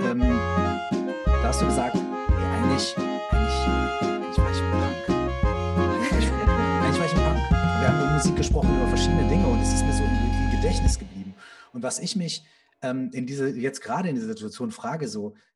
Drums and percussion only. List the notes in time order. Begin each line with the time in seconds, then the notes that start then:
0.23 kick, closed hi-hat
0.58 closed hi-hat
0.92 snare, closed hi-hat
1.27 kick, closed hi-hat
1.61 closed hi-hat
1.95 snare, closed hi-hat
2.29 kick, closed hi-hat
2.63 closed hi-hat
2.99 snare, closed hi-hat
3.32 kick, closed hi-hat
3.67 closed hi-hat
4.02 snare, closed hi-hat
4.38 kick, closed hi-hat
4.73 closed hi-hat
5.09 snare, closed hi-hat
5.43 kick, closed hi-hat
5.78 closed hi-hat
6.12 snare, closed hi-hat
6.47 kick, closed hi-hat
6.81 closed hi-hat
7.16 snare, closed hi-hat
7.51 kick, high tom
7.63 high tom
7.87 mid tom
7.99 snare
8.25 snare
8.38 floor tom
8.51 kick
8.64 kick, crash
8.84 crash
8.93 ride
9.02 crash
9.11 ride
9.20 crash
9.30 ride
9.39 crash
9.49 ride
9.58 crash
9.68 ride
9.77 crash
9.86 ride
9.95 crash
10.05 ride
10.14 crash
10.23 ride
10.32 crash
10.41 ride
10.51 crash
10.60 ride
10.70 crash
10.86 kick, crash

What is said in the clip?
Ähm, da hast du gesagt, ey, eigentlich, eigentlich, äh, eigentlich war ich ein Punk. Eigentlich war, ich, eigentlich war ich ein Punk. Wir haben über Musik gesprochen, über verschiedene Dinge und es ist mir so im, im Gedächtnis geblieben. Und was ich mich ähm, in diese, jetzt gerade in dieser Situation frage, so,